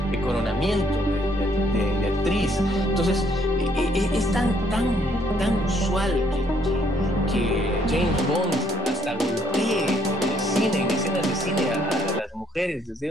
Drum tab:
HH |----------------|----------------|----------------|----------------|
SD |----------------|----------------|----------------|----------------|

HH |----------------|----------------|x-xxx-o-x-x-xxo-|x-xxx-o-x-x-xxo-|
SD |----------------|----------------|o---o---o---o---|o---o---o---o---|

HH |x-xxx-o-x-x-xxo-|
SD |o---o---o---o---|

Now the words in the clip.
coronamiento de, actriz. Entonces, e, e, es tan, tan, tan usual que, James Bond hasta golpee en el cine, en escenas de cine, a, las mujeres desde